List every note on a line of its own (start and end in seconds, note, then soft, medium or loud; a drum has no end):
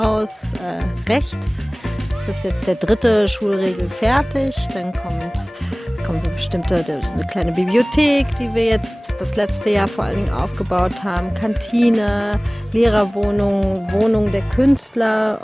0.02 0.14 G1 loud
0.02 0.27 F4 medium
0.02 0.28 A#4 medium
0.02 0.28 D5 medium
0.02 kick loud
0.02 closed hi-hat loud
0.30 closed hi-hat medium
0.43 0.52 A#1 loud
0.43 muted clean electric guitar stroke soft
0.43 snare soft
0.55 muted clean electric guitar stroke soft
0.55 snare loud
0.55 closed hi-hat medium
0.68 muted clean electric guitar stroke soft
0.80 1.01 A#1 medium
0.80 0.99 F4 medium
0.80 0.94 A#4 medium
0.80 0.93 D5 medium
0.80 kick medium
0.80 closed hi-hat medium
0.94 muted clean electric guitar stroke soft
0.94 snare soft
1.06 1.17 G2 loud
1.06 1.25 F4 medium
1.06 1.20 A#4 medium
1.06 1.19 D5 medium
1.06 closed hi-hat loud
1.21 muted clean electric guitar stroke soft
1.21 kick medium
1.32 1.43 G2 medium
1.32 1.48 F4 medium
1.32 1.47 A#4 medium
1.32 1.46 E5 medium
1.32 closed hi-hat medium
1.47 1.56 G1 medium
1.47 muted clean electric guitar stroke medium
1.47 kick medium
1.47 snare soft
1.58 1.69 D2 medium
1.58 muted clean electric guitar stroke soft
1.58 snare medium
1.73 muted clean electric guitar stroke soft
1.73 snare medium
1.84 1.95 A1 medium
1.84 2.03 F4 medium
1.84 1.98 A#4 medium
1.84 1.97 D5 loud
1.84 snare medium
1.98 2.07 G#1 medium
1.98 muted clean electric guitar stroke medium
1.98 snare medium
2.10 2.40 G1 loud
2.10 2.29 F4 medium
2.10 2.24 A#4 medium
2.10 2.52 D5 medium
2.10 2.23 D5 medium
2.10 kick loud
2.10 crash loud
2.24 muted clean electric guitar stroke soft
2.37 muted clean electric guitar stroke soft
2.37 closed hi-hat medium
2.50 2.60 A#1 loud
2.50 2.61 F4 medium
2.50 2.62 A#4 medium
2.50 2.64 C5 medium
2.50 2.63 E5 medium
2.50 kick medium
2.62 3.03 D5 medium
2.62 muted clean electric guitar stroke soft
2.62 snare loud
2.62 closed hi-hat medium
2.87 3.03 F4 medium
2.87 3.01 A#4 medium
2.87 3.00 D5 medium
2.87 muted fingered electric bass stroke soft
2.87 kick medium
2.87 snare soft
2.87 closed hi-hat medium
3.01 3.11 F2 medium
3.01 3.15 C#5 medium
3.01 muted clean electric guitar stroke soft
3.13 3.54 C5 loud
3.13 muted clean electric guitar stroke soft
3.13 closed hi-hat loud
3.27 muted clean electric guitar stroke soft
3.27 kick medium
3.40 snare soft
3.40 closed hi-hat medium
3.52 3.65 F4 medium
3.52 3.65 A#4 medium
3.52 3.66 D5 medium
3.52 3.67 D5 medium
3.65 3.89 A#4 loud
3.65 3.70 C5 medium
3.65 snare loud
3.65 closed hi-hat medium
3.79 3.89 G2 medium
3.79 muted clean electric guitar stroke soft
3.79 kick medium
3.79 snare soft
3.90 4.06 F4 medium
3.90 4.05 A#4 medium
3.90 4.16 C5 medium
3.90 4.04 E5 medium
3.90 open hi-hat medium
4.05 4.17 G#1 medium
4.05 4.16 F4 soft
4.05 4.17 A#4 medium
4.05 4.19 E5 medium
4.05 kick medium
4.15 4.47 G1 loud
4.15 4.36 F4 medium
4.15 4.31 A#4 medium
4.15 4.57 D5 loud
4.15 kick loud
4.15 closed hi-hat medium
4.19 4.30 D5 medium
4.31 muted clean electric guitar stroke soft
4.44 muted clean electric guitar stroke soft
4.44 closed hi-hat medium
4.56 4.67 A#1 loud
4.56 4.68 F4 medium
4.56 4.69 A#4 medium
4.56 4.71 E5 medium
4.56 4.93 F5 loud
4.56 kick medium
4.56 snare soft
4.69 muted clean electric guitar stroke soft
4.69 snare loud
4.69 closed hi-hat medium
4.94 5.10 F4 medium
4.94 5.08 A#4 medium
4.94 5.07 D5 medium
4.94 5.43 F5 loud
4.94 muted fingered electric bass stroke soft
4.94 kick medium
4.94 closed hi-hat medium
5.08 5.18 C2 medium
5.08 muted clean electric guitar stroke soft
5.08 snare soft
5.21 5.40 F4 medium
5.21 5.35 A#4 medium
5.21 5.33 D5 medium
5.21 closed hi-hat loud
5.34 5.44 G2 loud
5.34 muted clean electric guitar stroke medium
5.34 kick medium
5.34 snare soft
5.47 5.62 F4 medium
5.47 5.60 A#4 medium
5.47 5.59 D5 medium
5.47 closed hi-hat medium
5.60 5.70 F2 medium
5.60 muted clean electric guitar stroke medium
5.60 snare soft
5.71 5.96 A#4 medium
5.71 muted clean electric guitar stroke soft
5.71 snare loud
5.71 closed hi-hat medium
5.87 5.96 C2 medium
5.87 muted clean electric guitar stroke medium
5.98 6.09 A1 medium
5.98 6.13 F4 medium
5.98 6.13 A#4 medium
5.98 6.12 D5 medium
5.98 6.12 E5 medium
5.98 open hi-hat medium
6.12 6.21 G#1 medium
6.12 6.23 F4 medium
6.12 6.24 A#4 medium
6.12 6.26 E5 medium
6.12 6.19 F5 medium
6.24 6.54 G1 loud
6.24 6.43 F4 loud
6.24 6.39 A#4 medium
6.24 6.37 D5 loud
6.24 6.49 D5 loud
6.24 6.29 F5 medium
6.24 kick loud
6.24 closed hi-hat loud
6.39 muted clean electric guitar stroke soft
6.39 snare soft
6.50 6.65 F5 medium
6.50 muted clean electric guitar stroke soft
6.50 closed hi-hat medium
6.63 6.73 A#1 loud
6.63 6.76 F4 medium
6.63 6.77 A#4 medium
6.63 6.78 E5 medium
6.63 6.74 G5 loud
6.63 kick medium
6.75 6.88 F5 medium
6.75 snare loud
6.75 closed hi-hat medium
6.88 7.17 G5 medium
7.02 7.18 F4 medium
7.02 7.17 A#4 medium
7.02 7.16 D5 medium
7.02 muted fingered electric bass stroke soft
7.02 kick medium
7.02 snare soft
7.02 closed hi-hat medium
7.15 7.25 F2 medium
7.15 7.56 F5 loud
7.15 muted clean electric guitar stroke medium
7.29 muted clean electric guitar stroke soft
7.29 closed hi-hat loud
7.42 muted clean electric guitar stroke soft
7.42 kick medium
7.55 7.70 G5 loud
7.55 snare soft
7.55 closed hi-hat medium
7.68 7.79 F4 medium
7.68 7.80 A#4 medium
7.68 7.81 D5 medium
7.68 8.08 A#5 loud
7.80 snare loud
7.80 closed hi-hat medium
7.93 8.03 G2 medium
7.93 muted clean electric guitar stroke soft
7.93 kick loud
7.93 snare soft
8.05 8.19 F4 medium
8.05 8.18 A#4 medium
8.05 8.17 E5 medium
8.05 8.23 G5 loud
8.05 open hi-hat medium
8.19 8.32 G#1 medium
8.19 8.30 F4 medium
8.19 8.32 A#4 medium
8.19 8.33 E5 medium
8.19 8.32 F5 medium
8.19 kick medium
8.31 8.61 G1 loud
8.31 8.50 F4 medium
8.31 8.46 A#4 medium
8.31 8.45 D5 medium
8.31 8.57 G5 loud
8.31 kick loud
8.31 closed hi-hat loud
8.46 muted clean electric guitar stroke soft
8.58 9.13 F5 loud
8.58 muted clean electric guitar stroke soft
8.58 closed hi-hat medium
8.71 8.81 A#1 medium
8.71 8.82 F4 medium
8.71 8.83 A#4 medium
8.71 8.84 E5 medium
8.71 kick medium
8.71 snare soft
8.84 snare loud
8.84 closed hi-hat medium
9.09 9.24 F4 medium
9.09 9.24 A#4 medium
9.09 9.39 C5 medium
9.09 9.22 D5 medium
9.09 muted fingered electric bass stroke soft
9.09 kick medium
9.09 closed hi-hat medium
9.23 9.32 C2 medium
9.23 muted clean electric guitar stroke soft
9.23 snare soft
9.35 9.65 D5 loud
9.35 muted clean electric guitar stroke soft
9.35 closed hi-hat loud
9.49 9.58 G2 loud
9.49 muted clean electric guitar stroke medium
9.49 kick medium
9.49 snare soft
9.61 9.76 F4 medium
9.61 9.75 A#4 medium
9.61 9.78 C5 medium
9.61 9.74 D5 medium
9.61 closed hi-hat medium
9.75 9.84 F2 medium
9.75 9.87 F4 medium
9.75 10.54 A#4 medium
9.75 9.87 A#4 medium
9.75 9.88 D5 medium
9.75 snare soft
9.87 snare loud
9.87 closed hi-hat medium
10.01 10.10 C2 medium
10.01 muted clean electric guitar stroke soft
10.13 10.23 A1 medium
10.13 10.28 F4 medium
10.13 10.28 A#4 medium
10.13 10.27 E5 medium
10.13 open hi-hat medium
10.26 10.36 G#1 medium
10.26 10.39 F4 medium
10.26 10.40 A#4 medium
10.26 10.41 E5 medium
10.26 kick medium
10.39 10.68 G1 loud
10.39 10.58 F4 medium
10.39 10.54 A#4 medium
10.39 10.53 D5 loud
10.39 kick loud
10.39 closed hi-hat loud
10.53 muted clean electric guitar stroke soft
10.53 snare soft
10.65 muted clean electric guitar stroke soft
10.65 closed hi-hat medium
10.78 10.88 A#1 loud
10.78 10.89 F4 medium
10.78 10.90 A#4 medium
10.78 10.91 E5 medium
10.78 kick medium
10.91 11.07 G5 loud
10.91 snare loud
10.91 closed hi-hat medium
11.05 11.32 F5 medium
11.16 11.31 F4 medium
11.16 11.30 A#4 medium
11.16 11.29 D5 medium
11.16 muted fingered electric bass stroke soft
11.16 kick medium
11.16 snare soft
11.16 closed hi-hat medium
11.30 11.39 F2 medium
11.30 11.71 D5 medium
11.30 muted clean electric guitar stroke medium
11.42 muted clean electric guitar stroke soft
11.42 closed hi-hat loud
11.56 muted clean electric guitar stroke medium
11.56 kick medium
11.68 11.95 F5 medium
11.68 snare soft
11.68 closed hi-hat medium
11.82 11.93 F4 medium
11.82 11.93 A#4 medium
11.82 11.94 D5 medium
11.94 snare loud
11.94 closed hi-hat medium
12.07 12.17 G2 medium
12.07 muted clean electric guitar stroke soft
12.07 kick medium
12.07 snare soft
12.20 12.34 F4 medium
12.20 12.33 A#4 medium
12.20 12.32 E5 medium
12.20 open hi-hat medium
12.33 12.46 G#1 medium
12.33 12.44 F4 medium
12.33 12.45 A#4 medium
12.33 12.46 E5 medium
12.33 kick medium
12.45 12.75 G1 loud
12.45 12.64 F4 medium
12.45 12.59 A#4 medium
12.45 12.58 D5 medium
12.45 kick loud
12.45 closed hi-hat medium
12.59 muted clean electric guitar stroke soft
12.71 muted clean electric guitar stroke soft
12.71 closed hi-hat medium
12.84 12.94 A#1 loud
12.84 12.97 F4 medium
12.84 12.97 A#4 medium
12.84 12.98 E5 medium
12.84 kick medium
12.84 snare soft
12.97 13.11 G5 loud
12.97 muted clean electric guitar stroke soft
12.97 snare loud
12.97 closed hi-hat medium
13.12 13.36 F5 medium
13.23 13.38 F4 medium
13.23 13.37 A#4 medium
13.23 13.36 D5 medium
13.23 muted fingered electric bass stroke soft
13.23 kick medium
13.23 closed hi-hat medium
13.37 13.46 C2 medium
13.37 13.74 G5 loud
13.37 muted clean electric guitar stroke medium
13.37 snare soft
13.49 muted fingered electric bass stroke medium
13.49 muted clean electric guitar stroke soft
13.49 closed hi-hat loud
13.62 13.72 G2 loud
13.62 muted clean electric guitar stroke soft
13.62 kick medium
13.62 snare soft
13.75 14.00 F5 medium
13.75 closed hi-hat medium
13.88 13.98 F2 medium
13.88 14.00 F4 medium
13.88 14.01 A#4 medium
13.88 14.01 D5 medium
13.88 snare soft
14.01 muted clean electric guitar stroke soft
14.01 snare loud
14.01 closed hi-hat medium
14.14 14.23 C2 medium
14.14 muted clean electric guitar stroke soft
14.25 14.36 A1 medium
14.25 14.40 F4 medium
14.25 14.39 A#4 medium
14.25 14.38 E5 medium
14.25 open hi-hat medium
14.39 14.49 G#1 medium
14.39 14.51 F4 medium
14.39 14.52 A#4 medium
14.39 14.53 E5 medium
14.52 14.78 G1 loud
14.52 14.71 F4 medium
14.52 14.66 A#4 medium
14.52 14.65 D5 loud
14.52 kick loud
14.52 closed hi-hat medium
14.66 muted clean electric guitar stroke soft
14.66 snare soft